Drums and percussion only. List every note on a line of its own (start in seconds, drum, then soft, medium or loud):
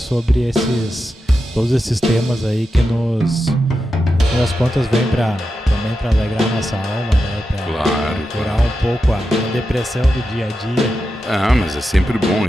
0.28 kick medium
0.55 snare loud
0.55 open hi-hat medium
1.29 kick loud
1.29 open hi-hat medium
2.03 snare loud
2.03 open hi-hat medium
2.75 kick medium
2.75 snare medium
3.21 high tom medium
3.47 mid tom medium
3.70 mid tom medium
3.93 floor tom loud
4.07 floor tom medium
4.20 kick loud
4.20 crash loud
4.20 crash medium
4.66 crash medium
4.93 snare loud
4.93 crash medium
5.39 crash medium
5.67 kick medium
5.67 crash medium
6.12 kick medium
6.12 crash medium
6.39 snare loud
6.39 crash medium
6.84 crash medium
7.12 kick loud
7.12 crash medium
7.58 crash medium
7.85 snare loud
7.85 crash medium
8.30 crash medium
8.58 kick medium
8.58 crash medium
9.03 kick medium
9.03 crash medium
9.18 snare soft
9.31 snare loud
9.31 crash medium
9.77 crash medium
10.04 kick loud
10.04 crash medium
10.50 crash medium
10.77 snare loud
10.77 crash medium
11.23 crash medium
11.49 kick medium
11.49 crash medium
11.94 kick medium
11.94 snare soft
11.94 crash medium
12.22 snare loud
12.22 crash medium